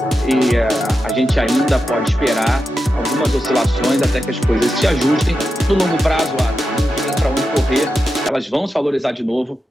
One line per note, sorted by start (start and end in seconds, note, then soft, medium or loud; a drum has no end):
0.00 0.09 A1 medium
0.00 1.46 C#3 medium
0.00 0.10 A3 medium
0.00 3.21 A3 medium
0.00 0.11 E4 medium
0.00 1.46 E4 medium
0.00 0.09 E4 medium
0.00 0.11 G#4 medium
0.00 1.46 G#4 medium
0.00 0.09 G#4 medium
0.00 0.09 A4 medium
0.00 0.12 C#5 loud
0.00 0.09 C#5 medium
0.00 0.22 F#5 medium
0.00 0.09 A5 loud
0.10 0.29 A1 medium
0.10 0.21 A3 medium
0.10 0.21 E4 medium
0.10 0.22 G#4 medium
0.10 0.21 C#5 medium
0.10 0.22 C#5 medium
0.10 kick medium
0.10 snare medium
0.10 closed hi-hat medium
0.31 0.59 A1 loud
0.31 0.59 E4 medium
0.31 0.59 G#4 medium
0.31 0.59 A4 medium
0.31 0.59 C#5 medium
0.31 0.59 F#5 medium
0.31 closed hi-hat medium
0.42 snare soft
0.50 0.79 C#5 medium
0.50 kick medium
0.50 closed hi-hat medium
0.61 0.88 A1 loud
0.61 0.76 E4 medium
0.61 0.76 G#4 medium
0.61 0.76 A4 medium
0.61 0.76 C#5 medium
0.61 0.76 F#5 loud
0.68 1.46 A3 medium
0.68 1.47 E4 medium
0.68 1.48 G#4 medium
0.68 1.48 C#5 medium
0.68 snare medium
0.68 closed hi-hat medium
0.75 closed hi-hat medium
0.81 0.95 F#5 medium
0.81 closed hi-hat soft
0.85 closed hi-hat medium
0.89 0.98 A1 medium
0.89 1.00 E4 medium
0.89 1.00 G#4 medium
0.89 1.00 A4 medium
0.89 1.00 C#5 medium
0.89 1.00 B5 loud
0.89 kick medium
0.89 snare medium
0.89 closed hi-hat medium
1.09 1.24 E5 medium
1.09 closed hi-hat medium
1.29 1.57 A1 loud
1.29 1.57 D4 medium
1.29 1.57 F#4 medium
1.29 1.57 A4 medium
1.29 1.57 C#5 medium
1.29 1.57 F#5 medium
1.29 kick medium
1.29 closed hi-hat medium
1.48 4.78 D3 medium
1.48 4.78 F#4 medium
1.48 3.23 C#5 medium
1.48 snare medium
1.48 closed hi-hat medium
1.52 closed hi-hat medium
1.55 closed hi-hat medium
1.59 1.66 A1 medium
1.59 1.66 D4 medium
1.59 1.66 F#4 medium
1.59 1.66 A4 medium
1.59 1.66 C#5 medium
1.59 2.14 F#5 medium
1.59 1.66 A5 loud
1.66 1.86 A1 medium
1.66 2.23 D4 medium
1.66 1.78 D4 loud
1.66 1.78 F#4 medium
1.66 2.25 F#4 medium
1.66 1.78 A4 medium
1.66 2.26 C#5 medium
1.66 1.78 F#5 loud
1.66 kick loud
1.66 snare medium
1.66 closed hi-hat medium
1.87 2.16 A1 medium
1.87 2.15 D4 medium
1.87 2.15 F#4 medium
1.87 2.15 A4 medium
1.87 2.15 C#5 medium
1.87 2.15 E5 medium
1.87 closed hi-hat medium
2.07 kick medium
2.07 closed hi-hat medium
2.18 2.45 A1 medium
2.18 2.33 D4 medium
2.18 2.33 F#4 medium
2.18 2.33 A4 medium
2.18 2.33 C#5 medium
2.18 2.33 E5 loud
2.25 3.22 D4 medium
2.25 3.23 F#4 medium
2.25 3.24 C#5 loud
2.25 snare medium
2.25 closed hi-hat soft
2.32 closed hi-hat medium
2.38 closed hi-hat soft
2.42 closed hi-hat medium
2.46 2.55 A1 medium
2.46 2.57 D4 medium
2.46 2.57 F#4 medium
2.46 2.57 A4 medium
2.46 2.57 C#5 medium
2.46 2.57 B5 loud
2.46 kick medium
2.46 snare medium
2.46 closed hi-hat medium
2.66 closed hi-hat medium
2.77 2.91 B5 medium
2.77 snare medium
2.86 3.14 A1 loud
2.86 3.14 D4 medium
2.86 3.14 F#4 medium
2.86 3.14 A4 medium
2.86 3.14 C#5 medium
2.86 3.13 F#5 loud
2.86 kick medium
2.86 closed hi-hat medium
3.05 3.29 B5 medium
3.05 snare medium
3.05 closed hi-hat soft
3.09 closed hi-hat medium
3.12 closed hi-hat medium
3.16 3.23 A1 medium
3.16 3.23 D4 medium
3.16 3.23 F#4 medium
3.16 3.23 A4 medium
3.16 3.23 C#5 medium
3.16 3.23 A5 medium
3.24 3.43 G1 medium
3.24 3.35 G3 medium
3.24 4.80 G3 medium
3.24 4.80 B3 medium
3.24 3.35 D4 medium
3.24 3.35 D4 loud
3.24 3.35 F#4 medium
3.24 3.35 G4 medium
3.24 3.35 B4 medium
3.24 3.36 B4 medium
3.24 3.35 F#5 loud
3.24 kick medium
3.24 snare medium
3.24 closed hi-hat medium
3.44 3.73 G1 medium
3.44 3.72 D4 medium
3.44 3.72 F#4 medium
3.44 3.72 G4 medium
3.44 3.72 B4 medium
3.44 3.72 E5 medium
3.44 closed hi-hat medium
3.55 snare medium
3.64 3.83 B4 medium
3.64 kick medium
3.64 closed hi-hat medium
3.75 4.02 G1 medium
3.75 3.89 D4 medium
3.75 3.89 F#4 medium
3.75 3.89 G4 medium
3.75 3.89 B4 medium
3.75 3.89 E5 loud
3.82 4.79 G3 medium
3.82 4.79 D4 medium
3.82 4.80 F#4 medium
3.82 4.39 B4 medium
3.82 snare medium
3.82 closed hi-hat soft
3.86 4.81 B4 medium
3.86 closed hi-hat medium
3.94 closed hi-hat soft
3.99 closed hi-hat medium
4.03 4.12 G1 medium
4.03 4.14 D4 medium
4.03 4.14 F#4 medium
4.03 4.14 G4 medium
4.03 4.14 B4 medium
4.03 4.14 A5 loud
4.03 kick medium
4.03 snare medium
4.03 closed hi-hat medium
4.23 closed hi-hat medium
4.42 4.71 G1 medium
4.42 4.70 D4 medium
4.42 4.70 F#4 medium
4.42 4.70 G4 medium
4.42 4.70 B4 medium
4.42 4.70 F#5 medium
4.42 kick medium
4.42 closed hi-hat medium
4.62 snare medium
4.62 closed hi-hat soft
4.66 closed hi-hat medium
4.69 closed hi-hat medium
4.73 4.80 G1 medium
4.73 4.80 D4 medium
4.73 4.80 F#4 medium
4.73 4.80 G4 medium
4.73 4.80 B4 medium
4.73 4.80 G5 loud
4.80 5.00 A1 medium
4.80 7.73 C#3 medium
4.80 5.37 A3 medium
4.80 8.29 A3 medium
4.80 5.38 E4 medium
4.80 4.92 E4 medium
4.80 7.73 E4 medium
4.80 7.73 G#4 medium
4.80 4.92 G#4 medium
4.80 5.39 G#4 medium
4.80 4.92 A4 medium
4.80 4.92 C#5 medium
4.80 4.92 G#5 loud
4.80 kick loud
4.80 snare medium
4.80 closed hi-hat medium
4.84 5.40 C#5 medium
5.01 5.30 A1 medium
5.01 5.29 E4 medium
5.01 5.29 G#4 medium
5.01 5.29 A4 medium
5.01 5.29 C#5 medium
5.01 5.29 F#5 medium
5.01 snare medium
5.01 closed hi-hat medium
5.21 kick loud
5.21 snare medium
5.21 closed hi-hat medium
5.31 5.58 A1 medium
5.31 5.46 E4 medium
5.31 5.46 G#4 medium
5.31 5.46 A4 medium
5.31 5.46 C#5 medium
5.31 5.46 F#5 medium
5.38 5.57 A3 medium
5.38 5.58 E4 medium
5.38 5.59 G#4 medium
5.38 5.60 C#5 medium
5.38 snare medium
5.38 closed hi-hat soft
5.46 closed hi-hat medium
5.51 closed hi-hat soft
5.56 6.16 A3 medium
5.56 6.17 E4 medium
5.56 closed hi-hat medium
5.60 5.78 A1 loud
5.60 5.70 E4 medium
5.60 5.70 G#4 medium
5.60 6.17 G#4 medium
5.60 5.70 A4 medium
5.60 5.70 C#5 medium
5.60 6.18 C#5 medium
5.60 5.70 G#5 medium
5.60 kick medium
5.60 snare medium
5.60 closed hi-hat medium
5.80 6.08 A1 loud
5.80 6.08 E4 medium
5.80 6.08 G#4 medium
5.80 6.08 A4 medium
5.80 6.08 C#5 medium
5.80 6.08 F#5 medium
5.80 snare medium
5.80 closed hi-hat medium
5.91 6.05 F#5 medium
5.99 kick medium
5.99 snare medium
5.99 closed hi-hat medium
6.10 6.37 A1 loud
6.10 6.25 E4 medium
6.10 6.25 G#4 medium
6.10 6.25 A4 medium
6.10 6.25 C#5 medium
6.10 6.25 F#5 medium
6.17 6.35 A3 medium
6.17 6.37 E4 medium
6.17 6.38 G#4 medium
6.17 6.50 F#5 medium
6.17 snare medium
6.17 closed hi-hat soft
6.21 6.38 C#5 loud
6.21 closed hi-hat medium
6.26 closed hi-hat medium
6.37 6.57 A1 medium
6.37 6.94 A3 medium
6.37 6.95 E4 medium
6.37 6.49 E4 medium
6.37 6.49 G#4 medium
6.37 6.96 G#4 medium
6.37 6.49 A4 medium
6.37 6.49 C#5 medium
6.37 6.96 C#5 medium
6.37 6.49 G#5 loud
6.37 kick loud
6.37 snare medium
6.37 closed hi-hat medium
6.58 6.86 A1 medium
6.58 6.86 E4 medium
6.58 6.86 G#4 medium
6.58 6.86 A4 medium
6.58 6.86 C#5 medium
6.58 6.86 F#5 medium
6.58 snare medium
6.58 closed hi-hat medium
6.78 7.06 C#5 medium
6.78 kick loud
6.78 snare medium
6.78 closed hi-hat medium
6.88 7.15 A1 loud
6.88 7.03 E4 medium
6.88 7.03 G#4 medium
6.88 7.03 A4 medium
6.88 7.03 C#5 medium
6.88 7.03 F#5 loud
6.95 7.14 A3 medium
6.95 7.15 E4 medium
6.95 7.16 G#4 medium
6.95 snare medium
6.95 closed hi-hat soft
6.99 7.17 C#5 loud
6.99 closed hi-hat medium
7.08 7.23 F#5 medium
7.08 closed hi-hat soft
7.13 7.72 A3 medium
7.13 7.74 E4 medium
7.13 closed hi-hat medium
7.17 7.35 A1 loud
7.17 7.27 E4 medium
7.17 7.27 G#4 medium
7.17 7.74 G#4 medium
7.17 7.27 A4 medium
7.17 7.27 C#5 medium
7.17 7.75 C#5 medium
7.17 7.27 G#5 loud
7.17 kick loud
7.17 snare medium
7.17 closed hi-hat medium
7.37 7.65 A1 medium
7.37 7.65 E4 medium
7.37 7.65 G#4 medium
7.37 7.65 A4 medium
7.37 7.65 C#5 medium
7.37 7.52 E5 medium
7.37 7.65 F#5 medium
7.37 snare medium
7.37 closed hi-hat medium
7.56 kick medium
7.56 snare medium
7.56 closed hi-hat medium
7.67 7.94 A1 loud
7.67 7.82 E4 medium
7.67 7.82 G#4 medium
7.67 7.82 A4 medium
7.67 7.82 C#5 medium
7.67 7.82 F#5 medium
7.74 8.29 D3 medium
7.74 7.92 A3 loud
7.74 8.29 C#4 medium
7.74 7.93 E4 medium
7.74 8.29 F#4 medium
7.74 7.95 G#4 medium
7.74 snare medium
7.74 closed hi-hat soft
7.78 7.95 C#5 loud
7.78 closed hi-hat medium
7.83 closed hi-hat medium
7.87 8.29 F#5 medium
7.94 8.14 A1 medium
7.94 8.29 A3 medium
7.94 8.29 E4 medium
7.94 8.06 E4 medium
7.94 8.06 G#4 medium
7.94 8.29 G#4 medium
7.94 8.06 A4 medium
7.94 8.06 C#5 medium
7.94 8.29 C#5 medium
7.94 8.06 G#5 loud
7.94 kick loud
7.94 snare medium
7.94 closed hi-hat medium
8.06 snare medium
8.15 8.29 A1 medium
8.15 8.29 E4 medium
8.15 8.29 G#4 medium
8.15 8.29 A4 medium
8.15 8.29 C#5 medium
8.15 8.29 F#5 medium
8.15 snare loud
8.15 closed hi-hat medium